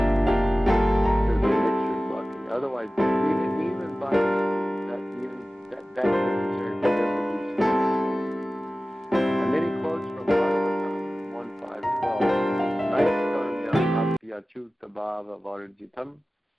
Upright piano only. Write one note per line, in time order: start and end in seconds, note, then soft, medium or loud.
0.00 0.15 F3 medium
0.00 0.15 A#3 medium
0.00 0.16 D4 medium
0.00 0.16 G4 medium
0.00 0.68 D5 medium
0.00 0.26 E5 medium
0.25 0.65 F3 medium
0.25 0.65 A#3 medium
0.25 0.66 D4 medium
0.25 0.66 G4 medium
0.25 0.63 F5 medium
0.66 1.29 G3 loud
0.66 1.30 A#3 medium
0.66 1.30 F4 medium
0.66 1.31 A4 loud
0.66 1.03 G5 medium
1.05 1.41 A#5 medium
1.42 2.45 G3 medium
1.42 2.46 C4 medium
1.42 2.46 E4 medium
1.42 1.51 G#4 medium
1.52 2.50 A4 medium
2.98 4.00 G3 medium
2.98 4.00 C4 medium
2.98 4.01 E4 medium
2.98 4.01 A4 medium
4.12 5.36 G3 medium
4.12 5.36 D4 medium
4.12 5.37 F4 medium
4.12 5.37 A#4 medium
6.03 6.81 G3 medium
6.03 6.81 D4 medium
6.03 6.82 F4 medium
6.03 6.13 A#4 medium
6.12 6.85 C5 medium
6.82 7.45 G#3 medium
6.82 7.46 D4 medium
6.82 7.46 F4 medium
6.82 7.47 B4 medium
7.58 8.61 G3 medium
7.58 7.66 B3 medium
7.58 8.62 E4 medium
7.58 8.62 A4 loud
7.66 8.65 C4 medium
9.12 10.15 G3 medium
9.12 10.15 C4 medium
9.12 10.16 E4 medium
9.12 10.16 C5 medium
10.28 11.52 G3 medium
10.28 11.52 D4 medium
10.28 11.53 F4 medium
10.28 11.53 A#4 medium
11.83 12.02 A#5 medium
12.03 12.19 G5 medium
12.20 12.97 G3 medium
12.20 12.96 D4 medium
12.20 12.97 F4 medium
12.20 12.29 A#4 medium
12.20 12.57 G5 medium
12.29 13.02 C5 medium
12.59 12.79 F5 medium
12.79 12.95 E5 medium
12.97 13.60 G#3 medium
12.97 13.61 D4 medium
12.97 13.61 F4 medium
12.97 13.06 A#4 medium
12.97 13.71 D5 medium
13.06 13.65 B4 medium
13.73 14.17 E3 medium
13.73 14.17 A3 medium
13.73 14.17 C4 medium
13.73 14.17 G4 medium